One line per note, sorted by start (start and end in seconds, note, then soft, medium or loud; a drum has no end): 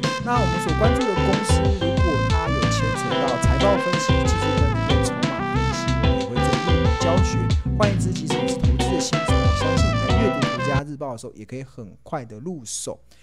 0.03 0.18 C5 loud
0.03 snare loud
0.03 closed hi-hat medium
0.20 0.96 C3 medium
0.20 0.96 E3 medium
0.20 0.96 G3 medium
0.20 0.26 A3 medium
0.20 muted fingered electric bass stroke soft
0.27 1.00 B3 medium
0.35 0.49 C2 medium
0.35 0.69 A4 loud
0.35 open hi-hat soft
0.53 snare soft
0.67 0.94 C2 medium
0.67 1.01 G4 medium
0.67 closed hi-hat medium
0.84 1.02 C4 medium
0.84 1.02 G4 medium
0.84 1.01 B4 medium
0.84 kick loud
0.84 snare soft
0.99 1.65 A4 loud
0.99 closed hi-hat medium
1.16 1.30 D2 medium
1.16 1.31 C4 medium
1.16 1.30 G4 medium
1.16 1.30 B4 medium
1.16 snare soft
1.33 snare loud
1.33 closed hi-hat medium
1.49 1.62 E2 loud
1.49 1.67 C4 medium
1.49 1.67 G4 medium
1.49 1.66 B4 medium
1.49 kick medium
1.65 kick medium
1.65 open hi-hat medium
1.81 1.94 G1 medium
1.81 1.96 C4 soft
1.81 1.95 G4 medium
1.81 1.95 C5 medium
1.97 2.27 C3 medium
1.97 2.27 E3 medium
1.97 2.27 G3 medium
1.97 2.27 B3 medium
1.97 2.29 C5 loud
1.97 kick loud
1.97 closed hi-hat medium
2.14 2.27 A1 medium
2.30 2.48 A4 loud
2.30 kick medium
2.30 closed hi-hat medium
2.46 2.60 C2 medium
2.46 2.66 C3 medium
2.46 2.66 E3 medium
2.46 2.66 G3 medium
2.46 2.66 B3 medium
2.46 2.81 D5 medium
2.62 2.89 A1 loud
2.62 snare loud
2.62 closed hi-hat medium
2.79 3.56 C3 medium
2.79 3.56 E3 medium
2.79 3.56 G3 medium
2.79 3.56 B3 medium
2.79 2.96 C5 medium
2.95 3.13 G4 medium
2.95 open hi-hat soft
3.11 3.29 C4 medium
3.11 3.78 E4 loud
3.11 3.29 G4 medium
3.11 3.29 B4 medium
3.11 snare soft
3.27 muted fingered electric bass stroke soft
3.27 closed hi-hat medium
3.44 3.70 C2 medium
3.44 kick medium
3.44 snare soft
3.60 3.77 C4 medium
3.60 3.78 G4 medium
3.60 3.78 B4 loud
3.60 closed hi-hat medium
3.76 4.24 C5 loud
3.76 snare soft
3.93 snare loud
3.93 closed hi-hat medium
4.09 4.22 C2 medium
4.09 4.26 C4 medium
4.09 4.26 G4 medium
4.09 4.26 B4 medium
4.09 kick medium
4.24 4.41 F#1 medium
4.24 4.75 A4 loud
4.24 kick medium
4.24 open hi-hat medium
4.41 4.54 G1 medium
4.41 4.55 C4 medium
4.41 4.55 G4 medium
4.41 4.55 B4 medium
4.57 4.84 A1 loud
4.57 4.86 C3 medium
4.57 4.86 E3 medium
4.57 4.86 G3 medium
4.57 4.87 B3 medium
4.57 kick loud
4.57 closed hi-hat medium
4.74 4.92 E4 medium
4.89 5.03 A1 loud
4.89 5.07 C4 medium
4.89 5.08 G4 medium
4.89 5.07 G4 medium
4.89 5.08 B4 medium
4.89 kick medium
4.89 closed hi-hat medium
5.06 5.25 C3 medium
5.06 5.25 E3 medium
5.06 5.26 G3 medium
5.06 5.26 B3 medium
5.06 5.24 D4 medium
5.23 5.41 E4 medium
5.23 snare loud
5.23 closed hi-hat medium
5.38 6.15 C3 medium
5.38 6.16 E3 medium
5.38 6.15 G3 medium
5.38 6.16 B3 medium
5.38 5.57 G4 medium
5.38 muted fingered electric bass stroke soft
5.54 5.68 C2 loud
5.54 5.74 A4 loud
5.54 open hi-hat soft
5.72 6.10 E4 medium
5.72 snare soft
5.87 6.14 C2 loud
5.87 closed hi-hat medium
6.04 6.21 C4 medium
6.04 6.21 G4 medium
6.04 6.21 B4 medium
6.04 kick medium
6.04 snare soft
6.21 closed hi-hat medium
6.36 6.49 D2 medium
6.36 6.50 C4 soft
6.36 6.50 G4 medium
6.36 6.87 G4 loud
6.36 6.49 B4 medium
6.36 snare soft
6.53 snare loud
6.53 closed hi-hat medium
6.68 6.82 E2 loud
6.68 6.86 C4 medium
6.68 6.86 G4 medium
6.68 6.85 B4 medium
6.68 kick medium
6.85 7.50 A4 medium
6.85 kick medium
6.85 open hi-hat medium
7.00 7.14 G1 medium
7.00 7.15 C4 soft
7.00 7.15 G4 medium
7.00 7.14 C5 medium
7.17 7.46 C3 medium
7.17 7.46 E3 medium
7.17 7.46 G3 medium
7.17 7.46 B3 medium
7.17 kick loud
7.17 closed hi-hat medium
7.33 7.46 A1 medium
7.50 kick medium
7.50 closed hi-hat medium
7.65 7.79 C2 medium
7.65 7.85 C3 medium
7.65 7.85 E3 medium
7.65 7.85 G3 medium
7.65 7.85 B3 medium
7.82 8.08 A1 medium
7.82 snare loud
7.82 closed hi-hat medium
7.98 8.75 C3 medium
7.98 8.75 E3 medium
7.98 8.75 G3 medium
7.98 8.75 B3 medium
8.16 closed hi-hat medium
8.30 8.51 C4 medium
8.30 8.51 G4 medium
8.30 8.51 B4 medium
8.30 snare soft
8.30 closed hi-hat medium
8.47 muted fingered electric bass stroke soft
8.47 closed hi-hat medium
8.63 8.90 C2 medium
8.63 kick loud
8.63 snare soft
8.63 closed hi-hat medium
8.79 9.00 C4 medium
8.79 9.00 G4 medium
8.79 9.00 B4 medium
8.79 closed hi-hat medium
8.97 snare soft
9.13 9.28 E5 medium
9.13 snare loud
9.13 closed hi-hat medium
9.28 9.42 C2 medium
9.28 9.46 C4 medium
9.28 9.46 G4 medium
9.28 9.45 B4 medium
9.28 9.63 D5 loud
9.28 kick medium
9.44 9.60 F#1 medium
9.44 kick medium
9.44 open hi-hat medium
9.60 9.74 G1 medium
9.60 9.75 C4 medium
9.60 9.75 G4 medium
9.60 9.74 B4 medium
9.60 9.77 C5 medium
9.77 10.03 A1 loud
9.77 10.06 C3 medium
9.77 10.06 E3 medium
9.77 10.06 G3 medium
9.77 10.06 B3 medium
9.77 9.95 E5 loud
9.77 kick loud
9.77 closed hi-hat medium
9.94 10.12 D5 loud
10.09 10.23 A1 medium
10.09 10.29 C4 medium
10.09 10.30 G4 medium
10.09 10.30 B4 medium
10.09 10.44 E5 medium
10.09 kick medium
10.09 closed hi-hat medium
10.25 10.45 C3 medium
10.25 10.45 E3 medium
10.25 10.45 G3 medium
10.25 10.45 B3 medium
10.42 10.58 D5 loud
10.42 snare loud
10.42 closed hi-hat medium
10.57 10.79 B2 medium
10.57 10.79 C3 medium
10.57 10.79 E3 medium
10.57 10.79 G3 medium
10.57 10.79 C5 medium
10.57 muted fingered electric bass stroke soft
10.74 10.79 C2 medium
10.74 open hi-hat medium